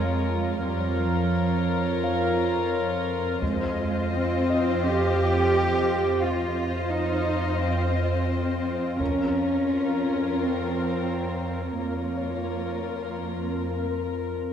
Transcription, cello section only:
Already playing: G#3
0.63 G3
0.98 F3
3.42 G#3
4.12 C4
4.83 G4
6.21 F4
6.91 D#4
7.60 C4
7.94 C4
8.99 C#4
10.40 C4
11.79 A#3

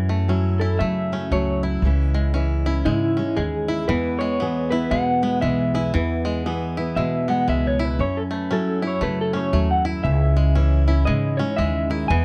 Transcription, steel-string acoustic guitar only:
Already playing: F#2 C#4
0.28 F#3 E4
0.61 C#4
0.81 C#3
1.12 A3
1.32 F#3
1.64 E4
1.84 C#3 E3 G#3 C#4 E4
2.35 E3 E4
2.67 C#4
2.85 G#2
3.19 G#3
3.69 E4
3.88 E2 B3
4.41 E3 G#4
4.71 B3
4.90 B2
5.22 G#3
5.41 E3
5.74 G#4
5.95 E2 B3
6.46 E3 G#4
6.78 B3
6.98 B2
7.29 G#3
7.79 E2
8.00 F#2 C#4
8.51 F#3 E4
8.83 C#4
9.01 C#3
9.34 A3
9.53 F#3
9.85 E4
10.04 C#3 C#4
10.55 E3 E4
10.89 C#4
11.07 G#2
11.40 G#3
11.59 C#3
11.90 D#3
12.10 E2 B3

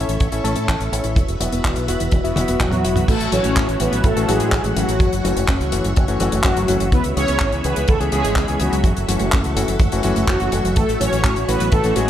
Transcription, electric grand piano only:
Already playing: C#4 E4 A4 E5
0.32 C#4 E4 A4 E5
0.44 C#4 E4 A4 A5
0.92 C#4 E4 A4 E5
1.40 B3 E4 F#4 E5
1.88 B3 E4 F#4 E5
2.24 B3 E4 F#4 E5
2.36 B3 E4 F#4 E5
2.72 B3 E4 F#4 E5
2.84 B3 E4 F#4 E5
3.32 E3 A3 C#4 F#4
3.80 E3 A3 C#4 F#4
4.16 E3 A3 C#4 F#4
4.28 E3 F#3 C#4 F#4
4.64 E3 A3 C#4 F#4
4.76 E3 A3 C#4 F#4
5.24 E3 A3 C#4 F#4
5.72 E3 A3 C#4 F#4
6.08 E3 A3 C#4 F#4
6.20 E3 A3 C#4 F#4
6.56 E3 A3 C#4 F#4
6.68 E3 A3 C#4 F#4
7.16 E3 B3 C#4 G#4
7.64 E3 B3 C#4 G#4
8.00 E3 B3 C#4 G#4
8.12 E3 B3 C#4 G#4
8.48 E3 B3 C#4 G#4
8.60 E3 B3 C#4 G#4
9.08 E3 A3 C#4 F#4
9.56 E3 A3 C#4 F#4
9.92 E3 A3 C#4 F#4
10.04 E3 A3 C#4 F#4
10.40 E3 A3 C#4 F#4
10.52 E3 A3 C#4 F#4
11.00 E3 A3 C#4 F#4
11.48 E3 A3 C#4 F#4
11.84 E3 A3 C#4 F#4
11.96 E3 F#3 C#4 F#4

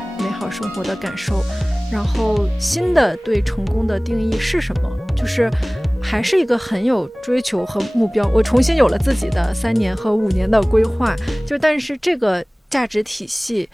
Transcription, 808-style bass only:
1.28 A#1
1.50 C#2
1.61 A#1
1.93 C#2
2.05 A#1
2.37 A#1
2.70 A#2
2.86 A#1
3.35 D#1
3.67 D#2
4.11 F#1
4.22 D#2
4.32 D#1
4.65 F#1
4.76 B1
4.97 F#3
5.09 F#2
5.41 B2
5.52 B1
5.74 D#3
5.84 B1
6.18 F#3
8.23 A#1
8.45 C#2
8.57 A#1
8.89 C#2
9.00 A#1
9.32 A#1
9.66 A#2
9.81 A#1
10.31 D#1
10.62 D#2
11.06 F#1
11.18 D#2
11.28 D#1

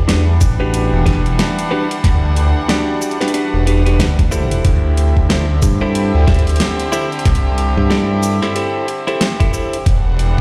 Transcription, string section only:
Already playing: E3 G3 D4 F#5
4.65 D3 C4 E4 G4
9.85 E3 G3 D4 F#5

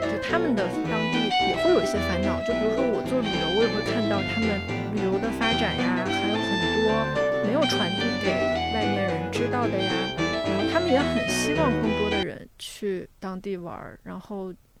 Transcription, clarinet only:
0.02 D5
0.17 C5
0.30 A4
0.46 B4
2.64 A4
2.76 B4
6.60 A4
6.81 B4
6.87 C5
7.15 D5
8.82 B4
8.96 D5
9.09 B4
9.35 G#4
11.43 A4
11.55 B4

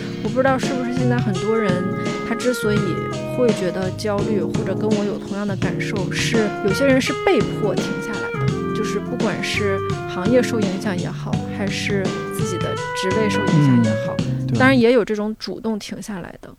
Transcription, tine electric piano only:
Already playing: G#3 A#3 C#4 F4
0.00 A#4
1.68 G#3 A#3 C#4 F4 C#5
2.75 G#3 B3 D#4 F4 B4
4.18 G#3 D4 F4 F#4 A#4
4.55 G#3 D4 F4 F#4 G#4
5.62 F3 C#4 D#4 F4 A#4
5.68 F#3
7.40 F#3 C#4 D#4 F4 A#4
8.48 G3 C4 D#4 F4 A4
10.25 G3 C4 D#4 F4 A4
11.32 G3 B3 D4 A#4 F#5
11.40 B4
13.11 G3 B3 D4 F#4 B4
14.18 A#3 C4 D#4 F#4 B4
14.26 C5

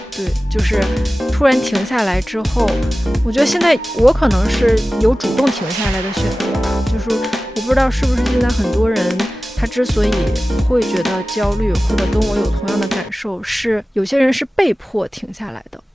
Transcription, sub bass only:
0.27 F#1
0.50 B1
0.97 B1
1.05 C2
1.29 C2
2.13 G1
2.45 G1
2.83 A#1
3.15 A#1
3.99 F1
4.22 A#1
4.69 A#1
4.77 F1
5.01 A1
5.85 E1
6.17 A2
6.64 C2
6.87 B1
7.71 F#1
7.94 B1
8.41 B1
8.50 C2
8.73 C2
9.57 G1
9.89 G1
10.27 A#1
10.59 A#1
11.43 F1
11.66 A#1
12.13 A#1
12.22 F1
12.45 A1

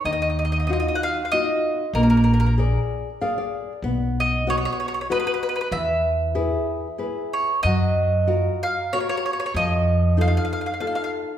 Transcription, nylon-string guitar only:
0.05 D#3
0.69 D#4 F4 F#4
1.33 D#4 F4 F#4
1.95 A#3
2.58 G#4 A#4 D5
3.21 G#4 A#4 D5 F5
3.38 D5
3.84 B3
4.47 F#4 B4 D#5
5.10 F#4 B4 D#5
5.72 E3
6.35 E4 G#4 B4
6.98 E4 G#4 B4
7.66 F#3
8.27 F4 F#4 A#4
8.93 F4 F#4 A#4
9.57 F3
10.17 D#4 F4 A4
10.80 D#4 F4 A4

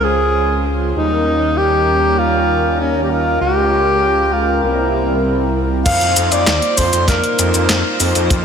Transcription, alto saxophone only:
0.04 G#4
0.96 D#4
1.57 G4
2.18 F4
2.80 C#4
3.03 G4
3.10 F4
3.41 G4
4.33 F4
4.63 A#3
5.86 F5
6.32 D5
6.78 C5
7.08 A#4

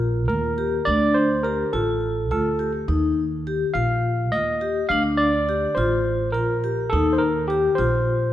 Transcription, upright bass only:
Already playing: A#1
0.29 D#2
0.87 D2
1.74 A1
2.31 D2
2.88 D#2
3.75 A#1
4.33 D#2
4.90 D2
5.77 A1
6.34 A#1
6.93 D#2
7.79 A#1

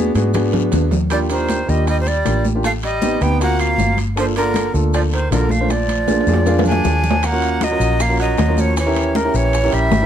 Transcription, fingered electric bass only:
0.15 G#2
0.72 D#2
1.69 D#2
2.26 A1
3.21 D2
3.78 G1
4.74 D2
5.31 A#1
6.27 F2
6.85 D#2
7.80 A#1
8.38 D#2
9.34 A#1
9.73 A#1
9.91 G#1

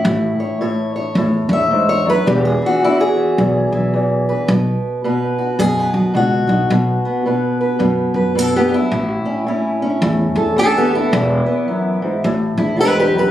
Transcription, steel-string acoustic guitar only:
Already playing: E3 E4
0.07 A2
0.40 C#5
0.61 A2 C#5
0.96 C#5
1.17 A2
1.52 C#5 E5
1.71 G#2
1.89 C#5
2.05 F#2
2.10 B4
2.26 E2 E3 G4
2.45 G#4
2.62 E3
2.66 F#4
2.82 E2 E4
3.01 G#4
3.16 E3
3.38 E2
3.72 E3
3.94 E2
4.29 B4
4.50 B2
5.04 B2 B4
5.38 F#4
5.59 B2 G#4
5.79 B4
5.93 F#4
6.14 B2 F#4
6.47 D#4
6.70 B2
7.05 B3
7.26 B2 B4
7.61 B4
7.79 B2
8.16 B4
8.35 B2 A4
8.56 B3 G4
8.71 F#3 E4
8.91 A2
9.25 C#4
9.47 A2 C#4
9.82 C#4
10.03 A2
10.37 A4
10.56 A2 C#4 A4
10.77 B3 G4
10.92 E3 E4
11.11 E2
11.46 B3
11.68 F#2
12.02 G#2
12.25 A2
12.58 E4
12.79 G#2 G4 B4
12.99 G4 B4
13.12 F#2
13.18 G4 B4

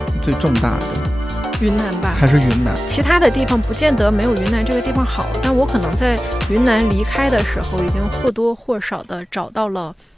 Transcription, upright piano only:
Already playing: F#4 A4 C5 D5
0.32 F#4 A4 C5 D5
0.71 F#4 A4 C5 D5
0.81 F#4 A4 C5 D5
1.44 F#4 A4 C5 F#5
1.68 F#4 A4 C5 E5
1.78 F#4 A4 C5 D5
1.93 G4 A#4 D5 A5
2.27 G4 A#4 D5 F5
2.66 G4 A#4 D5 E5
2.76 G4 A#4 D5 E5
3.25 G4 A#4 D5 G5
3.39 G4 A#4 D5 E5
3.88 F4 A4 C5 D5
4.22 F4 A4 C5 E5
4.61 F4 A4 C5 E5
4.71 F4 A4 C5 E5
5.34 F4 A4 C5 E5
5.69 F4 A4 A#4 G5
5.83 F4 A4 A#4 F5
6.17 F4 A4 A#4 D5
6.56 F4 A4 A#4 C5
6.66 F4 A4 A#4 C5
7.15 F4 A4 A#4 F5
7.29 F4 A4 A#4 C5
7.78 F#4 A4 C5 D5
8.13 F#4 A4 C5 D5

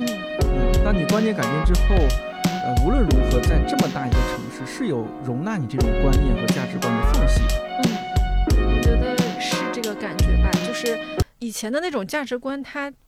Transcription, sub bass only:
0.41 D#1
1.64 F#1
2.77 F#1
3.11 G#1
3.46 A#1
5.81 D#1
7.03 F#1
8.16 F#1
8.50 G#1
8.85 A#1
10.20 A#1

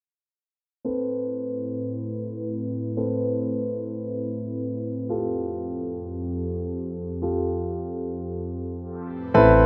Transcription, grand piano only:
0.85 C4 A4 B4
2.97 C4 A4 B4
5.09 F4 G4 A4
7.22 F4 G4 A4
9.34 C4 E4 A4 B4

